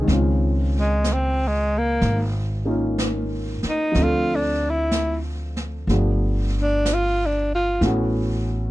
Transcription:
Already playing: grand piano F#4 G#4
0.01 grand piano D#3 G#3
0.07 upright bass C#2, grand piano C#3 C4, brush sweep, snare
0.13 grand piano F4
0.80 tenor saxophone G#3
1.04 brush sweep, snare, hi-hat pedal
1.13 tenor saxophone C4
1.48 tenor saxophone G#3
1.78 tenor saxophone A#3
2.01 upright bass G#1, brush sweep, snare
2.65 grand piano A#3 C#4 D#4 F4
2.98 brush sweep, snare, hi-hat pedal
3.63 muted upright bass stroke, snare
3.69 tenor saxophone D#4
3.92 upright bass D2, grand piano F3 A3, brush sweep, snare
3.97 grand piano C4 D4
4.03 tenor saxophone F4, grand piano A4
4.35 tenor saxophone D4
4.70 tenor saxophone E4
4.91 brush sweep, snare, hi-hat pedal
5.56 snare
5.87 upright bass G1, grand piano F3 A3 B3 D4 G4, brush sweep, snare
6.62 tenor saxophone D4
6.86 brush sweep, snare, hi-hat pedal
6.94 tenor saxophone F4
7.26 tenor saxophone D4
7.55 tenor saxophone F4
7.81 upright bass A1, grand piano E3 A3 B3 C#4, brush sweep, snare
7.86 grand piano F#4

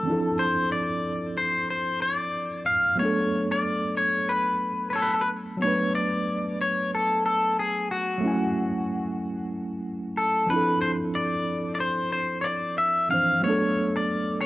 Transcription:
Already playing: clean electric guitar A4
0.03 tine electric piano E3 C4
0.07 tine electric piano F3 D4 E4
0.12 tine electric piano A4
0.39 clean electric guitar C5
0.72 clean electric guitar D5
1.37 clean electric guitar C5
1.70 clean electric guitar C5
2.02 clean electric guitar D5
2.66 clean electric guitar F5
2.96 tine electric piano F#3 B3, clean electric guitar C#5
3.00 tine electric piano A3 D4
3.05 tine electric piano A4
3.52 clean electric guitar D5
3.97 clean electric guitar C#5
4.29 clean electric guitar B4
4.90 clean electric guitar B4 C#5
4.95 clean electric guitar A4
5.02 clean electric guitar B4
5.13 clean electric guitar A4
5.21 clean electric guitar B4
5.57 tine electric piano F#3 B3
5.62 tine electric piano A3 D4, clean electric guitar C#5
5.67 tine electric piano B4
5.95 clean electric guitar D5
6.61 clean electric guitar C#5
6.95 clean electric guitar A4
7.26 clean electric guitar A4
7.59 clean electric guitar G#4
7.91 clean electric guitar F#4
8.18 tine electric piano F#3 A3
8.23 tine electric piano C#4 E4
8.28 tine electric piano G#5
10.17 clean electric guitar A4
10.47 tine electric piano F3 C4, clean electric guitar B4
10.51 tine electric piano D4 E4
10.56 tine electric piano A4
10.81 clean electric guitar C5
11.15 clean electric guitar D5
11.75 clean electric guitar D5
11.80 clean electric guitar C5
12.12 clean electric guitar C5
12.41 clean electric guitar C#5 D5
12.78 clean electric guitar E5
13.09 tine electric piano E3 F3 C4 D4, clean electric guitar F5
13.14 tine electric piano C5
13.40 tine electric piano F#3 B3, clean electric guitar C#5
13.45 tine electric piano A3 D4
13.50 tine electric piano A4
13.97 clean electric guitar D5
14.41 clean electric guitar C#5

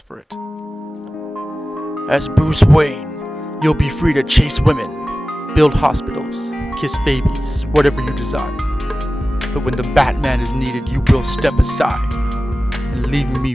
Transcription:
0.31 ambient pad F3 C4 D#4 G#4, clean electric guitar G#3, synth bell A#5
1.14 clean electric guitar D#4
1.36 synth bell C6
1.76 clean electric guitar D#4, synth bell C#6
1.97 synth bell D#6
2.18 clean electric guitar G#3
2.80 clean electric guitar G#3
3.22 clean electric guitar F4
3.62 clean electric guitar A#3, ambient pad A#3 C#4 G4, synth bell A#5
4.46 clean electric guitar F4
4.66 synth bell C6
5.07 clean electric guitar F4, synth bell C#6
5.28 synth bell D#6
5.49 clean electric guitar A#3
6.11 clean electric guitar A#3
6.53 clean electric guitar G4
6.72 synth bell C#6
6.93 808-style bass F1, ambient pad D#3 G#3 C4 F4, clean electric guitar G#3, synth bell A#5, kick, closed hi-hat
7.15 closed hi-hat
7.35 closed hi-hat
7.56 808-style bass G#1, kick
7.76 clean electric guitar D#4, clap, closed hi-hat
7.98 synth bell C6
8.07 cross-stick
8.18 closed hi-hat
8.38 clean electric guitar D#4, synth bell C#6, closed hi-hat
8.59 808-style bass F1, synth bell D#6, kick, closed hi-hat
8.80 clean electric guitar G#3, closed hi-hat
8.90 cross-stick
9.01 closed hi-hat
9.21 808-style bass F1, kick
9.42 clean electric guitar G#3, clap, closed hi-hat
9.73 cross-stick
9.83 clean electric guitar F4, closed hi-hat
10.04 808-style bass F1, kick, closed hi-hat
10.24 808-style bass G1, ambient pad C#3 G3 A#3, clean electric guitar A#3, synth bell A#5, kick, closed hi-hat
10.46 closed hi-hat
10.66 closed hi-hat
10.87 808-style bass G1, kick
11.08 clean electric guitar F4, clap, closed hi-hat
11.28 synth bell C6
11.38 cross-stick
11.49 closed hi-hat
11.69 clean electric guitar F4, synth bell C#6, closed hi-hat
11.90 808-style bass G1, synth bell D#6, kick, closed hi-hat
12.11 808-style bass G1, clean electric guitar A#3, kick, closed hi-hat
12.32 closed hi-hat
12.52 808-style bass G1, kick
12.73 clean electric guitar A#3, clap, closed hi-hat
12.94 808-style bass G1, kick
13.04 cross-stick
13.14 clean electric guitar G4, closed hi-hat
13.35 808-style bass G1, synth bell C#6, kick, cross-stick, closed hi-hat

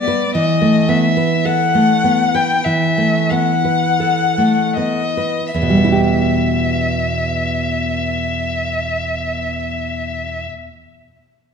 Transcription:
Already playing: nylon-string guitar B3, violin D5
0.08 nylon-string guitar B4
0.35 nylon-string guitar E3, violin D#5
0.61 nylon-string guitar A3
0.89 nylon-string guitar B3, violin E5
1.17 nylon-string guitar B4
1.45 nylon-string guitar A4, violin F#5
1.75 nylon-string guitar A3
2.04 nylon-string guitar B3
2.35 nylon-string guitar B4, violin G5
2.65 nylon-string guitar E3, violin E5
2.98 nylon-string guitar A3
3.30 nylon-string guitar B3, violin F#5
3.65 nylon-string guitar B4
4.00 nylon-string guitar A4
4.38 nylon-string guitar A3
4.77 nylon-string guitar B3, violin D#5
5.17 nylon-string guitar B4
5.54 nylon-string guitar E2, violin E5
5.62 nylon-string guitar B2
5.70 nylon-string guitar G3
5.77 nylon-string guitar B3
5.84 nylon-string guitar E4
5.92 nylon-string guitar G4

